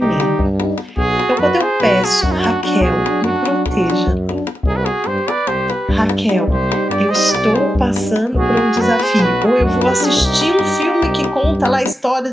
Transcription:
Already playing: C2 G4
0.00 D#4
0.19 G3 D#4, davul high
0.39 G2, davul low
0.60 G3 D#4, davul high
0.78 davul high
0.89 davul high
0.97 B1 F#4 G#4, davul low
1.19 davul high
1.37 F#2 F#4 B4, davul high
1.50 davul high
1.61 G#4 C5, davul high
1.70 davul high
1.80 B1 F#4 B4, davul high
2.04 F#4 G#4, davul high
2.22 F#2 D4 F#4, davul low
2.31 C4 D#4
2.37 D4 F#4
2.44 davul high
2.63 F#3 D4 F#4, davul high
2.74 davul high
2.81 B1 F#4 G#4, davul low
3.04 F#3 D4, davul high
3.23 F#2 D4 F#4, davul high
3.36 davul high
3.45 F#3 D4, davul high
3.56 davul high
3.65 B1 D4 F#4, davul high, davul low
3.89 F#3 D4, davul high
3.99 davul high
4.07 F#2, davul low
4.29 F#3 D4, davul high
4.38 davul high
4.47 davul high
4.55 davul high
4.63 C2 G#4, davul low
4.68 D#4
4.76 G4 B4
4.83 F#4 G#4, davul high
5.04 G2 G4 C5, davul high
5.18 davul high
5.27 B4 D5, davul high
5.38 davul high
5.47 C2 G4 C5, davul high
5.70 G4 B4, davul high
5.89 G2, davul low
6.09 davul high
6.29 G3 D#4, davul high
6.38 davul high
6.48 C2, davul low
6.52 G4 C5
6.72 G3 D#4, davul high
6.86 G2 G4 D5
6.91 davul high
7.03 davul high
7.09 C5 D#5
7.13 G3 D#4, davul high
7.25 davul high
7.30 C2 G4 D5
7.35 davul high
7.54 G3 D#4 G#4 C5, davul high
7.75 G2, davul low
7.96 G3 D#4, davul high
8.16 davul high
8.27 davul high
8.33 B1 F#4, davul low
8.39 G#4
8.57 davul high
8.76 F#2 F#4, davul high
8.81 B4
8.90 davul high
9.00 G#4 C5, davul high
9.09 davul high
9.18 B1 B4, davul high
9.24 F#4
9.42 G#4, davul high
9.46 F#4
9.59 F#2, davul low
9.64 D4 F#4
9.81 B4, davul high
9.88 G4
9.98 F#3 D4, davul high
10.04 F#4 G#4
10.11 G#4, davul high
10.16 C2 F#4
10.21 D#4 G4, davul low
10.31 davul high
10.41 davul high
10.50 davul high
10.59 G2, davul high
10.82 davul high
11.02 C2, davul high, davul low
11.24 davul high
11.43 G2, davul low
11.55 davul high
11.65 davul high
11.75 davul high
11.84 G3 D#4, davul high

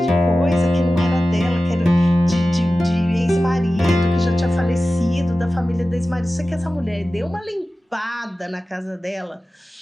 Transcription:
Already playing: C4 F4
0.08 F2
0.52 F3
0.97 F3
1.40 F3
1.86 F3
2.32 F3
2.80 F4
3.29 G4
3.79 F2
3.84 F3
3.89 F4

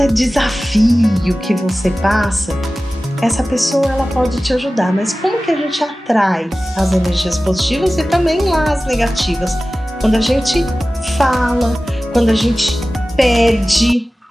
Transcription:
Already playing: C#3
0.09 F#1 F#3 B3 F#4, kick, closed hi-hat, shaker
0.23 shaker
0.36 F#1 C#4 F#4 B4 C#5, closed hi-hat, shaker
0.50 clap, shaker
0.63 kick, clap, closed hi-hat, shaker
0.77 F#1, shaker
0.90 F#2, closed hi-hat, shaker
1.03 C#4 F#4 B4 C#5, shaker
1.16 F#1, kick, closed hi-hat, shaker
1.31 shaker
1.43 G#5, closed hi-hat, shaker
1.57 shaker
1.70 F#5, kick, clap, closed hi-hat, shaker
1.84 F#1 C#4 F#4 B4 C#5, shaker
1.97 D#2 E5, closed hi-hat, shaker
2.11 D2, shaker
2.23 C#2 C#3 E3 G#3 C#4 E4, kick, closed hi-hat, riser, shaker
2.38 shaker
2.50 C#2 C#4 E4 G#4 C#5, muted clean electric guitar stroke, closed hi-hat, shaker
2.64 E4, clap, shaker
2.77 C#4, kick, clap, closed hi-hat, shaker
2.91 C#2, shaker
3.04 C#3, muted clean electric guitar stroke, closed hi-hat, shaker
3.18 C#4 E4 G#4 C#5, shaker
3.30 C#2 E4, kick, closed hi-hat, shaker
3.45 shaker
3.57 muted clean electric guitar stroke, closed hi-hat, shaker
3.72 C#4, shaker
3.84 muted clean electric guitar stroke, kick, clap, closed hi-hat, shaker
3.98 C#2 C#4 E4 G#4 C#5, shaker
4.11 C#2 C#4, closed hi-hat, shaker
4.25 C2 B3, shaker
4.38 kick, snare
6.52 C#2 C#3 E3 G#3 C#4 E4 F#5, kick, closed hi-hat, crash, shaker
6.66 shaker
6.79 C#2 E5, muted clean electric guitar stroke, open hi-hat, shaker
6.93 E4, clap, shaker
7.05 B1 C#4 D#5, kick, clap, closed hi-hat, shaker
7.20 shaker
7.32 C#2, muted clean electric guitar stroke, open hi-hat, shaker
7.46 E4, shaker
7.59 G#3 C#4 E4 G#4 C#5, kick, closed hi-hat, shaker
7.73 shaker
7.86 C#2, muted clean electric guitar stroke, open hi-hat, shaker
8.00 G#3 C#4 E4 G#4 B4, shaker
8.12 C#3 G#3 C#4 E4 G#4, muted clean electric guitar stroke, kick, clap, closed hi-hat, shaker
8.27 shaker
8.40 C#2 C#4, open hi-hat, shaker
8.54 G1 B3, shaker
8.66 F#1 C#3 F#3 B3 F#4 F#5, kick, closed hi-hat, shaker
8.80 shaker
8.93 F#1 E5, muted clean electric guitar stroke, open hi-hat, shaker
9.07 E4, clap, shaker
9.20 E1 C#4 F#5, kick, clap, closed hi-hat, shaker
9.34 shaker
9.47 F#1, muted clean electric guitar stroke, open hi-hat, shaker
9.61 E4, shaker
9.73 B3 C#4 E4 F#4 B4 C#5 F#5, kick, closed hi-hat, shaker
9.88 shaker
10.00 F#1, muted clean electric guitar stroke, open hi-hat, shaker
10.14 B3 C#4 F#4 B4 D#5, shaker
10.27 F#2 C#4 F#4 C#5 F#5, muted clean electric guitar stroke, kick, clap, closed hi-hat, shaker
10.41 shaker
10.54 F#1 C#4, open hi-hat, shaker
10.68 D2 B3, shaker
10.81 C#2 E3 G#3 C#4 E4 E5, kick, closed hi-hat, shaker
10.95 shaker
11.07 C#2, muted clean electric guitar stroke, open hi-hat, shaker
11.22 E4, clap, shaker
11.34 B1 C#4 E5, kick, clap, closed hi-hat, shaker
11.48 shaker
11.61 C#2 D#5, muted clean electric guitar stroke, open hi-hat, shaker
11.75 E4, shaker
11.87 G#3 C#4 E4 G#4 C#5, kick, closed hi-hat, shaker
12.02 shaker
12.15 C#2, muted clean electric guitar stroke, open hi-hat, shaker
12.28 G#3 C#4 E4 G#4 C#5, shaker
12.41 C#3 B4, muted clean electric guitar stroke, kick, clap, closed hi-hat, shaker
12.55 shaker
12.68 C#2 C#4, open hi-hat, shaker
12.82 C2 B3, shaker
12.95 B1 D#3 G#3 B3 F#4 F#5, kick, closed hi-hat, shaker
13.09 shaker
13.22 B1 E5, muted clean electric guitar stroke, open hi-hat, shaker
13.36 D#4, clap, shaker
13.48 G#1 C#4, kick, clap, closed hi-hat, shaker
13.62 shaker
13.75 B1 D#5, muted clean electric guitar stroke, open hi-hat, shaker
13.89 D#4, shaker

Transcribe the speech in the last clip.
é desafio que você passa, essa pessoa ela pode te ajudar. Mas como que a gente atrai as energias positivas e também lá as negativas? Quando a gente fala, quando a gente pede,